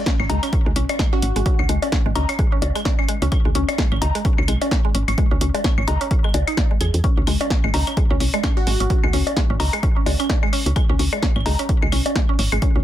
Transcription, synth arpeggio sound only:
0.06 C#4
0.20 C#4
0.30 G#3
0.43 C#4
0.53 C#4
0.66 G#3
0.76 C#4
0.89 C#4
0.99 G#3
1.13 C#4
1.23 C#4
1.36 G#3
1.46 C#4
1.59 C#4
1.69 G#3
1.83 C#4
1.92 C#4
2.06 G#3
2.16 C#4
2.29 C#4
2.39 G#3
2.52 C#4
2.62 C#4
2.75 G#3
2.85 C#4
2.99 C#4
3.08 G#3
3.22 C#4
3.32 C#4
3.45 G#3
3.55 C#4
3.69 C#4
3.78 G#3
3.92 C#4
4.01 C#4
4.15 G#3
4.25 C#4
4.38 C#4
4.48 G#3
4.61 C#4
4.71 C#4
4.85 G#3
4.95 C#4
5.08 C#4
5.18 G#3
5.31 C#4
5.41 C#4
5.54 G#3
5.64 C#4
5.78 C#4
5.88 G#3
6.01 C#4
6.11 C#4
6.24 G#3
6.34 G#3
6.48 D#4
6.71 G#3
6.81 G#4
7.04 C#4
7.17 C#4
7.27 G#3
7.41 C#4
7.50 C#4
7.64 G#3
7.74 C#4
7.87 C#4
7.97 G#3
8.10 C#4
8.20 C#4
8.34 G#3
8.44 C#4
8.57 C#4
8.67 G#3
8.80 C#4
8.90 C#4
9.04 G#3
9.13 C#4
9.27 C#4
9.37 G#3
9.50 C#4
9.60 C#4
9.73 G#3
9.83 C#4
9.96 C#4
10.06 G#3
10.20 C#4
10.29 C#4
10.43 G#3
10.53 C#4
10.66 C#4
10.76 G#3
10.89 C#4
10.99 C#4
11.13 G#3
11.22 C#4
11.36 C#4
11.46 G#3
11.59 C#4
11.69 C#4
11.82 G#3
11.92 C#4
12.06 C#4
12.16 G#3
12.29 C#4
12.39 C#4
12.52 G#3
12.62 C#4
12.76 C#4

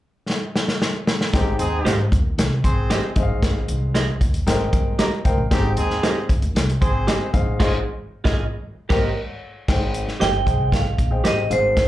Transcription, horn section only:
1.33 C4 D#4 G4
1.59 C4 D#4 G#4
2.64 C4 G#4 C5
5.51 C4 D#4 G4
5.78 C4 D#4 G#4
6.81 C4 G#4 C5

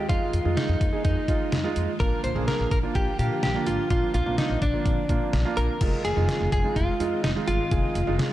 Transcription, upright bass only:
0.10 F2
0.33 F2
0.45 F2
0.69 F2
0.81 F2
1.05 F2
1.28 F3
1.52 F2
1.76 F2
2.00 A#1
2.24 A#1
2.36 A#1
2.60 A#1
2.71 A#1
2.95 A#1
3.19 A#2
3.43 A#1
3.67 G#1
3.90 A#1
4.14 A#1
4.26 A#1
4.50 A#1
4.62 A#1
4.86 A#1
5.09 A#2
5.33 A#1
5.57 A#1
5.81 F1
6.05 F1
6.17 F1
6.41 F1
6.52 F1
6.76 F1
7.00 F2
7.24 F1
7.48 G1
7.71 F1
7.95 F1
8.07 F1

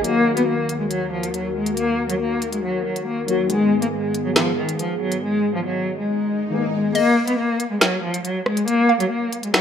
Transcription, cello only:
0.05 A#3
0.37 B3
0.47 A#3
0.80 G#3
0.91 F#3
1.12 F3
1.34 F#3
1.55 G#3
1.77 A#3
2.09 F#3
2.20 A#3
2.53 G#3
2.64 F#3
2.85 F#3
3.07 A#3
3.28 F#3
3.50 G#3
3.82 A#3
3.93 G#3
4.25 F#3
4.36 F3
4.58 D#3
4.79 F3
5.01 F#3
5.23 G#3
5.55 F3
5.66 F#3
5.98 G#3
6.52 A#3
6.74 G#3
6.95 A#3
7.27 B3
7.38 A#3
7.70 G#3
7.81 F#3
8.03 F3
8.24 F#3
8.46 G#3
8.68 A#3
9.00 F#3
9.11 A#3
9.43 G#3
9.54 F#3

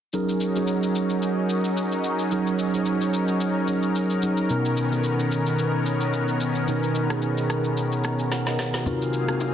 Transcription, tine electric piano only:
0.13 F#3 C#4 D#4 G#4 A#4
0.56 F#3 C#4 D#4 G#4 C#5
2.32 F#3 C#4 D#4 G#4 A#4
2.74 F#3 C#4 D#4 G#4 C5
2.82 C#5
3.68 F#3 C#4 D#4 G#4 C#5
4.22 F#3 C#4 D#4 G#4 A#4
4.50 B2 B3 C#4 D#4 A#4
4.92 B2 B3 C#4 D#4 A4
5.00 A#4
6.68 B2 B3 C#4 D#4 A#4
7.10 B2 B3 C#4 D#4 G#4
8.05 A#5
8.20 G#5
8.32 F#5
8.47 A#4 D#5
8.60 G#4 C#5 F#5
8.75 F#4
8.86 C3 C4 D#4 F4 F#4 A#4
9.28 C3 C4 D#4 F4 F#4 A#4

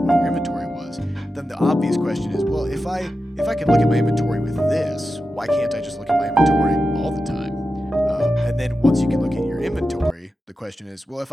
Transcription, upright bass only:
Already playing: D2
0.70 muted upright bass stroke
0.98 G1
2.18 G#1
2.47 B1
2.76 C2
3.66 A#1
4.56 G1
6.38 C2
7.29 C2
8.19 A#1
9.72 D2
10.00 D#2

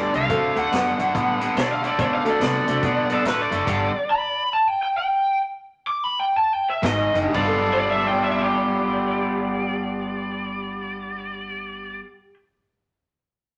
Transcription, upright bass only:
0.15 C2
0.30 D2
0.56 D2
0.72 F#2
0.99 F#2
1.15 A2
1.56 B2
1.99 D3
2.40 C3
2.67 C3
2.83 B2
3.24 A2
3.51 F#1
3.67 G1
6.83 G#1
7.14 F#1
7.34 G1

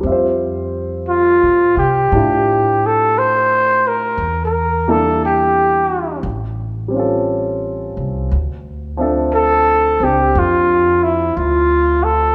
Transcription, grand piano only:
0.01 G3 C4
0.06 F4 E5
0.12 C5
2.13 D4 E4 F4 G4
4.88 G3 A#3 D4 E4 G4
6.88 G3 C4
6.94 C#4 F4
6.99 A4
8.97 F3 C4 D4 E5
9.02 A4
10.01 C4 D4 G4

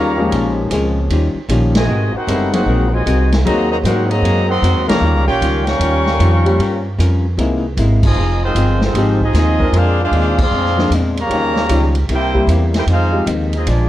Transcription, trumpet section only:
Already playing: G4 C#5 F5 A#5
1.77 F#4 C5 D#5 G#5
2.16 D#4 A#4 C5 F#5
2.55 D#4 A#4 C5 F#5
2.94 F#4 C5 D#5 G#5
3.45 F#4 C5 D#5 A#5
3.71 F#4 C5 D#5 A#5
3.85 D#4 A#4 C5 F#5
4.10 F#4 C5 D#5 A#5
4.49 A#4 D#5 F#5 C6
4.88 G4 C#5 F5 A#5
5.26 F4 A#4 C#5 G5
5.68 A#4 F5 G5 C#6
8.05 C4 F4 G#4 D#5
8.44 G#3 D#4 F4 C5
8.84 G#3 D#4 F4 C5
9.24 C4 F4 G#4 D#5
9.77 D4 G#4 C5 F5
10.03 D4 G#4 C5 F5
10.42 G#4 D5 F5 C6
11.21 G4 C#5 F5 A#5
12.14 E4 A#4 C5 G5
12.78 E4 A#4 C5 G5
12.91 D#4 G#4 C5 F5
13.55 C4 F4 G#4 D#5
13.69 A#3 F4 G#4 D5

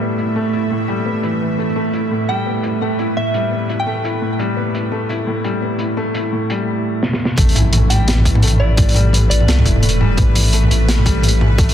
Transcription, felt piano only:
Already playing: A2 G3 A3 E4
0.00 B3
0.19 E4
0.36 A3
0.53 E4
0.71 A2
0.88 G3
1.06 B3
1.23 E3
1.41 E3
1.58 A3
1.76 A3
1.93 E4
2.11 A2
2.28 G3
2.46 B3
2.64 E4
2.81 A3
2.99 E4
3.17 A2
3.34 G3
3.51 B3
3.69 E4
3.87 A3
4.04 E4
4.22 A2
4.39 G3
4.57 B3
4.74 E4
4.92 A3
5.09 E4
5.27 A2
5.44 G3
5.62 B3
5.80 E4
5.97 A3
6.15 E4
6.32 A2
6.50 G3
7.37 A3
7.55 E4
7.73 A2
7.90 G3
8.08 B3
8.26 E4
8.43 A3
8.60 E4
8.78 A2
8.95 G3
9.13 B3
9.30 E4
9.48 A3
9.65 E4
9.83 A2
10.01 G3
10.18 B3
10.36 E4
10.53 A3
10.70 E4
10.88 A2
11.06 G3
11.23 B3
11.41 E4
11.59 A3

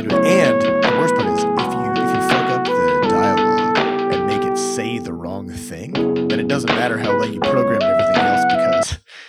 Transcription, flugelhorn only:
0.13 C#5
0.86 B4
1.23 G#4
1.59 F#4
2.68 B4
3.05 A4
3.78 G4
7.09 B4
7.44 C#5
7.80 E5
8.17 F#5
8.55 E5

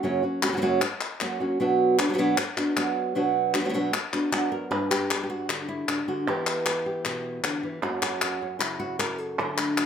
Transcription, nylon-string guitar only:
0.03 F#2 C#3 F#3 A#3 C#4 F#4
0.23 F#3 A#3 C#4 F#4
0.42 F#3 A#3 C#4 F#4
0.48 C#3 F#3 A#3 C#4 F#4
0.52 C#3 F#3 A#3 C#4 F#4
0.57 C#3 F#3 A#3 C#4 F#4
0.62 F#2 C#3 F#3 A#3 C#4 F#4
0.82 muted nylon-string guitar stroke
1.21 F#3 A#3 C#4 F#4
1.40 F#3 A#3 C#4 F#4
1.60 B2 F#3 B3 D4 F#4
1.99 B3 D4 F#4
2.09 F#3 B3 D4 F#4
2.14 F#3 B3 D4 F#4
2.18 B2 F#3 B3 D4 F#4
2.38 muted nylon-string guitar stroke
2.57 B3 D4 F#4
2.76 F#3 B3 D4 F#4
3.15 B2 F#3 B3 D4 F#4
3.54 B3 D4 F#4
3.60 F#3 B3 D4 F#4
3.65 F#3 B3 D4 F#4
3.69 F#3 B3 D4 F#4
3.74 B2 F#3 B3 D4 F#4
3.93 muted nylon-string guitar stroke
4.13 B3 D4 F#4
4.32 F#3 B3 D4 F#4
4.52 A#4
4.71 G2 B4
4.91 G4
5.11 D4
5.23 G4
5.30 F#4
5.49 D3
5.68 E4
5.88 C#3 D4
6.08 D3 F#4
6.27 E3 B3 E4 G4
6.67 G4
6.86 G4
7.05 B2
7.44 D3
7.63 E3
7.82 F#2 F#3 A#3 C#4 F#4
8.02 F#4
8.23 C#4
8.42 C#4
8.59 C#3 E4
8.80 F#4
8.99 A#4
9.18 A4
9.39 D3 F#3 A3 D4
9.59 A3
9.79 F#4

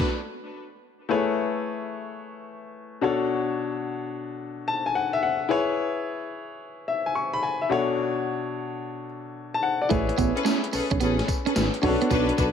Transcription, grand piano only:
1.09 A3 E4 G#4 B4 C#5
3.01 B2 D4 F#4 A4 C#5
4.68 A5
4.86 G#5
4.95 F#5
5.13 E5
5.23 F#5
5.49 E4 G#4 B4 C#5
6.88 E5
7.06 G#5
7.15 C#6
7.33 B5
7.43 G#5
7.62 E5
7.69 B2 D4 F#4 A4 C#5
9.54 A5
9.63 F#5
9.82 D5
9.89 E4 G#4 B4 C#5
11.82 C#4 F#4 A4 C#5
11.88 D4

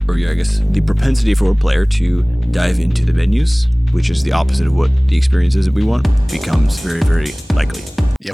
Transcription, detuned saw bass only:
Already playing: G1
0.24 G#1
2.18 A#1
4.11 C2
6.05 G1
6.29 G1
6.53 G1
6.66 G2
6.77 G1
7.02 G1
7.26 G1
7.50 G1
7.62 G1
7.74 G1
7.98 G#1

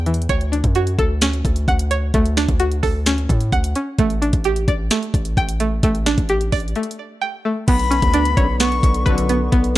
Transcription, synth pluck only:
Already playing: D4 E5 G5
0.06 E3
0.29 C#5
0.52 D4
0.76 F#4
0.99 A4
1.22 C#4
1.68 F#5
1.91 C#5
2.14 A3
2.37 D4
2.60 F#4
2.83 A4
3.07 C#4
3.52 F#5
3.76 C#4
3.99 A3
4.22 D4
4.45 G4
4.68 D5
4.91 A3
5.37 G5
5.60 A3
5.84 A3
6.06 D4
6.30 G4
6.52 D5
6.76 A3
7.21 G5
7.45 A3
7.68 B3
7.91 C#4
8.14 D4
8.37 C#5
8.60 B3
9.06 B4
9.29 B3
9.52 B3

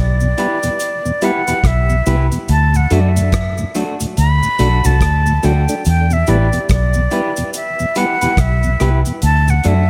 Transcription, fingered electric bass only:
Already playing: B1
1.64 B1
2.07 C2
2.49 D2
2.91 F#2
4.18 D2
4.60 B1
4.85 C2
5.01 D2
5.44 D2
5.87 E2
6.28 A1
6.70 B1
8.38 B1
8.81 C2
9.23 D2
9.66 F#2

